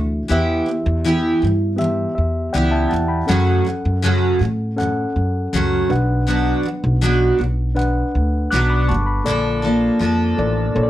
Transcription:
0.00 0.23 D2 medium
0.00 0.22 D3 soft
0.00 0.23 E3 soft
0.00 0.32 D4 medium
0.00 0.32 F#4 medium
0.00 0.31 E5 medium
0.28 0.61 E2 medium
0.28 0.65 E3 medium
0.28 1.35 B3 medium
0.28 0.67 B3 medium
0.28 0.67 E4 medium
0.28 0.67 G4 medium
0.28 1.36 G4 medium
0.28 1.36 E5 medium
0.66 0.96 E3 soft
0.66 0.98 B3 soft
0.86 1.32 E2 medium
1.04 1.41 E3 medium
1.04 1.42 B3 medium
1.04 1.42 E4 medium
1.04 1.43 G4 medium
1.42 2.04 G2 medium
1.42 1.72 E3 soft
1.42 1.73 B3 soft
1.76 2.09 E3 medium
1.76 2.84 B3 medium
1.76 2.84 G4 medium
1.76 2.14 E5 medium
1.81 2.10 B3 medium
2.15 2.48 E2 medium
2.15 2.51 E5 medium
2.53 2.85 C#2 medium
2.53 2.90 E3 medium
2.53 2.91 B3 medium
2.53 2.92 E4 medium
2.53 2.92 G4 medium
2.53 2.71 D5 soft
2.53 2.71 F#5 medium
2.53 2.71 G5 medium
2.72 2.90 E5 medium
2.72 2.90 G5 medium
2.72 2.88 A5 medium
2.89 3.23 E2 medium
2.89 3.21 E3 soft
2.89 3.08 F#5 soft
2.89 3.08 A5 medium
2.94 3.22 B3 medium
3.08 3.45 G5 soft
3.08 3.45 B5 medium
3.27 3.64 F#2 medium
3.27 3.60 F#2 loud
3.27 3.65 C#3 medium
3.27 3.66 F#3 medium
3.27 3.66 A3 medium
3.27 4.34 C#4 medium
3.27 3.66 C#4 medium
3.27 3.67 F#4 medium
3.27 4.34 A4 medium
3.27 4.35 F#5 medium
3.65 3.95 F#2 soft
3.65 3.96 C#3 soft
3.65 3.97 F#3 soft
3.85 4.31 F#2 medium
4.03 4.38 F#2 medium
4.03 4.40 C#3 medium
4.03 4.41 F#3 medium
4.03 4.41 A3 medium
4.03 4.41 C#4 medium
4.03 4.41 F#4 medium
4.39 4.70 F#2 soft
4.39 5.02 A2 medium
4.39 4.71 C#3 medium
4.39 4.72 F#3 medium
4.76 5.08 F#2 medium
4.76 5.09 C#3 medium
4.76 5.83 C#4 medium
4.76 5.84 A4 medium
4.76 5.84 F#5 medium
4.81 5.09 F#3 medium
5.16 5.46 F#2 medium
5.53 5.83 C#2 medium
5.53 5.90 F#2 medium
5.53 5.89 C#3 medium
5.53 5.91 F#3 medium
5.53 5.91 A3 medium
5.53 5.91 C#4 medium
5.53 5.91 F#4 medium
5.89 6.51 B1 medium
5.89 6.20 B2 medium
5.89 6.22 F#3 soft
5.89 7.09 D4 medium
5.89 7.10 B4 medium
5.89 7.10 F#5 medium
6.26 6.62 B2 medium
6.26 6.65 F#3 medium
6.26 6.65 B3 medium
6.26 6.65 D4 medium
6.26 6.65 F#4 medium
6.63 6.94 B2 soft
6.63 6.95 F#3 medium
6.84 7.30 B1 loud
7.01 7.37 B2 medium
7.01 7.39 F#3 medium
7.01 7.40 B3 medium
7.01 7.40 D4 medium
7.01 7.40 F#4 medium
7.38 8.01 B1 medium
7.38 7.69 B2 soft
7.38 7.70 F#3 soft
7.75 8.07 B2 medium
7.75 8.82 D4 medium
7.75 8.82 B4 medium
7.75 8.83 F#5 medium
7.79 8.08 F#3 medium
8.15 8.45 D2 medium
8.50 8.91 B1 medium
8.50 8.88 B2 medium
8.50 8.89 F#3 medium
8.50 8.90 B3 medium
8.50 8.90 D4 medium
8.50 8.90 F#4 medium
8.50 8.68 D6 medium
8.50 8.69 F#6 medium
8.70 8.88 B5 medium
8.70 8.88 D6 medium
8.88 9.20 G1 medium
8.88 9.19 B2 soft
8.88 9.20 F#3 medium
8.88 9.07 A5 medium
8.88 9.07 C#6 medium
9.06 9.43 B5 soft
9.24 9.88 A#1 medium
9.24 9.64 A#2 medium
9.24 9.64 D3 medium
9.24 9.64 F3 medium
9.24 10.05 A#3 medium
9.24 9.63 A#3 medium
9.24 9.62 D4 medium
9.24 10.05 A4 medium
9.24 9.61 A4 medium
9.24 10.06 D5 medium
9.62 9.98 F3 soft
9.62 9.99 A#3 soft
9.62 10.00 D4 soft
9.62 10.01 A4 soft
9.99 10.32 F2 medium
9.99 10.90 F3 medium
9.99 10.90 A#3 medium
9.99 10.90 D4 medium
9.99 10.90 A4 medium
10.37 10.69 A1 medium
10.37 10.64 A#3 medium
10.37 10.65 A4 medium
10.37 10.65 D5 medium
10.75 10.90 A#1 medium
10.75 10.90 A#3 medium
10.75 10.90 A4 medium
10.75 10.83 C#5 medium
10.83 10.90 D5 medium

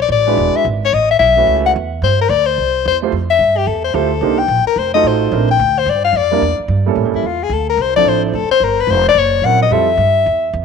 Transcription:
0.02 0.11 D5 medium
0.09 0.36 A1 medium
0.09 0.58 D5 medium
0.27 0.63 G#3 medium
0.27 0.63 D4 medium
0.27 0.63 E4 medium
0.27 0.64 F#4 medium
0.27 0.64 B4 medium
0.37 0.53 E1 medium
0.56 0.66 E5 medium
0.65 0.92 G#1 medium
0.85 0.95 C#5 medium
0.92 1.19 A1 medium
0.92 1.10 D#5 medium
1.11 1.19 E5 medium
1.19 1.46 B1 medium
1.19 1.61 E5 loud
1.36 1.73 A3 medium
1.36 1.73 C#4 medium
1.36 1.73 E4 medium
1.36 1.73 F#4 medium
1.36 1.73 B4 medium
1.47 1.74 C#2 medium
1.66 1.72 F#5 medium
1.76 2.01 E2 medium
2.02 2.29 G2 medium
2.02 2.19 C5 medium
2.21 2.31 A#4 medium
2.29 2.56 D2 medium
2.29 2.48 D5 loud
2.46 2.85 C5 medium
2.58 2.84 C2 medium
2.86 3.11 E2 medium
2.86 2.97 C5 medium
3.02 3.11 A3 medium
3.02 3.12 E4 medium
3.02 3.12 F4 medium
3.02 3.12 G4 medium
3.02 3.12 C5 medium
3.12 3.38 F2 medium
3.30 3.59 E5 medium
3.39 3.66 G2 medium
3.57 3.68 G4 medium
3.67 3.93 E2 medium
3.67 3.84 A4 medium
3.84 3.96 C5 medium
3.94 4.20 D2 medium
3.94 4.09 A3 medium
3.94 4.09 E4 medium
3.94 4.09 F4 medium
3.94 4.10 G4 medium
3.94 4.40 A4 medium
3.94 4.10 C5 medium
4.21 4.48 C2 medium
4.21 4.37 A#3 medium
4.21 4.37 D4 medium
4.21 4.37 D#4 medium
4.21 4.37 G4 medium
4.21 4.38 C5 medium
4.39 4.66 G5 loud
4.48 4.64 A#1 medium
4.65 4.80 A#4 medium
4.65 muted upright bass stroke soft
4.76 5.03 F1 medium
4.76 4.94 C5 medium
4.94 5.30 A3 medium
4.94 5.30 D#4 medium
4.94 5.30 F4 medium
4.94 5.31 F#4 medium
4.94 5.31 A4 medium
4.94 5.09 D#5 medium
5.03 5.31 A1 medium
5.08 5.50 C5 medium
5.32 5.58 A#1 medium
5.32 5.47 A3 medium
5.32 5.47 C4 medium
5.32 5.47 D4 medium
5.32 5.47 E4 medium
5.32 5.48 A#4 medium
5.51 5.80 G5 medium
5.59 5.85 D2 loud
5.79 5.91 C5 medium
5.86 6.12 G2 medium
5.86 6.04 D5 medium
6.04 6.18 F5 medium
6.13 6.40 F2 medium
6.13 6.60 D5 medium
6.31 6.41 G3 medium
6.31 6.41 A#3 medium
6.31 6.41 D4 medium
6.31 6.41 E4 medium
6.31 6.42 A#4 medium
6.42 6.57 E2 medium
6.59 muted upright bass stroke soft
6.68 6.95 G2 medium
6.86 7.22 G3 medium
6.86 7.22 A#3 medium
6.86 7.22 C#4 medium
6.86 7.23 E4 medium
6.86 7.23 A4 medium
6.95 7.05 A2 medium
7.05 7.13 G2 medium
7.13 7.22 E2 medium
7.13 7.28 E4 medium
7.23 7.49 E2 medium
7.27 7.45 F4 medium
7.43 7.54 G#4 medium
7.49 7.77 D2 medium
7.49 7.69 A4 medium
7.69 7.83 A#4 medium
7.77 8.04 C2 medium
7.82 7.95 C5 medium
7.96 8.32 F3 medium
7.96 8.32 C4 medium
7.96 8.32 D4 medium
7.96 8.32 E4 medium
7.96 8.33 A4 medium
7.96 8.10 D5 loud
8.05 8.32 A1 medium
8.05 8.24 C5 medium
8.25 8.36 E4 soft
8.33 8.49 F1 medium
8.33 8.51 A4 medium
8.49 8.65 C5 loud
8.49 muted upright bass stroke soft
8.60 8.86 G1 medium
8.60 8.82 A#4 medium
8.80 8.92 B4 loud
8.87 9.14 F1 medium
8.87 9.06 C5 medium
9.09 9.20 D5 loud
9.15 9.41 F#1 medium
9.15 9.47 C#5 medium
9.42 9.69 A#1 medium
9.42 9.59 F#3 medium
9.42 9.59 C4 medium
9.42 9.59 C#4 medium
9.42 9.60 E4 medium
9.42 9.61 F#5 medium
9.46 9.60 A#4 medium
9.62 9.74 D#5 medium
9.70 9.97 F2 medium
9.70 9.86 G3 medium
9.70 9.86 C4 medium
9.70 9.86 E4 medium
9.70 9.87 F4 medium
9.70 9.87 A4 medium
9.70 10.54 E5 medium
9.97 10.24 G2 medium
10.26 10.53 E2 medium
10.53 10.64 F2 loud

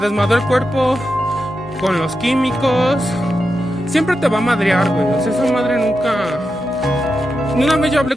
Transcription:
0.00 0.17 G#2 medium
0.00 0.72 C4 medium
0.00 0.23 G4 medium
0.00 0.59 G#4 medium
0.00 0.99 C5 medium
0.00 2.31 D#5 medium
0.00 0.22 G5 medium
0.17 2.50 G#1 medium
0.17 2.51 G#2 medium
0.17 2.11 G#5 loud
0.39 0.79 F5 medium
0.46 1.99 D#3 medium
0.60 1.36 G#4 medium
0.74 1.73 C4 medium
0.80 1.18 F5 medium
1.00 2.52 C5 medium
1.19 1.93 F5 medium
1.37 1.73 G#4 medium
1.57 1.88 F#4 medium
1.74 2.23 C4 medium
1.74 2.84 G#4 medium
1.94 2.30 F5 medium
2.00 2.52 D#3 medium
2.13 2.49 G#5 medium
2.25 2.52 C4 medium
2.31 2.67 F5 medium
2.49 4.74 A#1 medium
2.49 4.74 A#2 medium
2.49 4.33 G#5 loud
2.68 3.03 F5 medium
2.74 4.21 F3 medium
2.86 3.57 G#4 medium
2.98 3.94 C#4 medium
3.04 3.39 F5 medium
3.22 4.73 C#5 medium
3.40 4.13 F5 medium
3.58 3.94 G#4 medium
3.77 4.09 F#4 medium
3.95 4.45 C#4 medium
3.95 5.06 G#4 medium
4.14 4.51 F5 medium
4.22 4.74 F3 medium
4.34 4.70 G#5 medium
4.46 4.74 C#4 medium
4.52 4.73 F5 medium
4.69 6.87 B1 medium
4.69 6.88 B2 loud
4.69 6.48 G#5 loud
4.89 5.24 D#5 medium
4.94 6.36 F#3 medium
5.07 5.76 G#4 medium
5.18 6.11 B3 medium
5.25 5.59 D#5 medium
5.42 7.56 B4 medium
5.60 6.30 D#5 medium
5.78 6.11 G#4 medium
5.96 6.26 F#4 medium
6.12 6.60 B3 medium
6.12 7.20 G#4 medium
6.32 6.66 D#5 medium
6.37 6.87 F#3 medium
6.49 6.82 G#5 medium
6.61 7.31 B3 medium
6.67 6.87 D#5 medium
6.82 8.09 C#2 loud
6.82 8.09 G#5 loud
7.03 7.37 E5 medium
7.09 8.09 G#2 medium
7.21 7.92 G#4 medium
7.32 8.09 B3 medium
7.38 7.74 E5 medium
7.57 8.09 B4 medium
7.75 8.09 E5 medium
7.93 8.09 G#4 medium

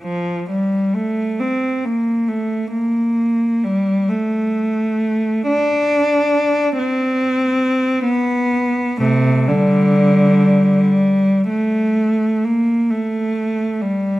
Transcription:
0.03 0.46 F3 soft
0.50 0.96 G3 soft
0.95 1.41 A3 soft
1.40 1.85 C4 soft
1.85 2.30 A#3 soft
2.29 2.75 A3 soft
2.72 3.61 A#3 soft
3.64 4.08 G3 soft
4.09 5.50 A3 soft
5.48 6.74 D4 medium
6.79 8.06 C4 soft
8.05 8.97 B3 medium
8.99 9.45 C3 medium
8.99 9.49 A3 soft
9.48 10.84 D3 soft
9.48 10.82 G3 medium
10.83 11.48 G3 soft
11.49 12.42 A3 soft
12.45 12.92 A#3 soft
12.90 13.81 A3 soft
13.82 14.19 G3 soft

